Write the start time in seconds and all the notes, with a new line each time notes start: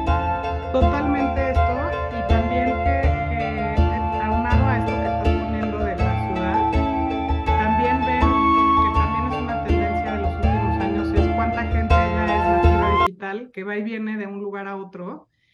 0.06 F2 A4 C5 F5 A5, bombo low
0.43 A4 C5 F5
0.62 C5 F5
0.80 A3 C4 F4 A4 C5 F5, bombo low
0.99 G5
1.18 A4 C5 F5
1.36 C5 F5, bombo low
1.55 C3 A4 C5 F5, bombo low
1.74 D5
1.92 A4 C5 F5
2.11 C5 D5 F5
2.29 A3 C4 F4 A4 C5 F5, bombo low
2.66 A4 C5 F5
2.85 C5 F5, bombo low
3.03 D3 A4 D5 F5 G5, bombo low
3.08 F5
3.39 A4 D5 F5 G5
3.58 D5 F5
3.62 A5
3.76 A3 D4 F4 A4 D5 F5, bombo low
4.12 A4 D5 F5
4.31 D5 F5, bombo low
4.50 A2 A4 D5 F5, bombo low
4.86 A4 D5 F5
5.05 D5 F5
5.24 A3 D4 F4 A4 D5 F5, bombo low
5.61 A4 D5 F5, bombo rim
5.80 D5 F5, bombo low
5.98 A2 E4 A4 C#5 E5 G5 A5, bombo low
6.35 E4 A4 E5 A5
6.54 E4 A4 A5
6.72 A3 C#4 E4 A4 C#5 E5 A5, bombo low
6.86 A5
6.93 G5
7.10 E4 A4 E5 A5
7.28 E4 A4 A5, bombo low
7.46 E2 E4 A4 C#5 E5 A5, bombo low
7.84 E4 A4 E5 A5
8.02 E4 A4 A5
8.20 A3 C#4 E4 A4 C#5 E5 A5 C#6, bombo low
8.57 E4 A4 E5 A5
8.77 E4 A4 A5, bombo low
8.94 D3 A4 D5 F5 A5, bombo low
9.30 A4 D5 F5 G5
9.49 D5 F5
9.68 A3 D4 F4 A4 D5 F5, bombo low
10.06 A4 D5 F5 G5
10.24 D5 F5, bombo low
10.42 A2 A4 D5 F5 A5, bombo low
10.79 A4 D5 F5 G5
10.98 D5 F5
11.16 A3 D4 F4 A4 D5 F5 G5, bombo low
11.22 F5
11.53 A4 D5 F5
11.71 D5 F5, bombo low
11.90 F3 A4 C5 F5, bombo low
12.27 F4 A4 C5 F5 A5
12.44 C5 F5
12.63 C4 F4 A4 C5 F5, bombo low
12.82 G4 C6
13.00 A4 C5 F5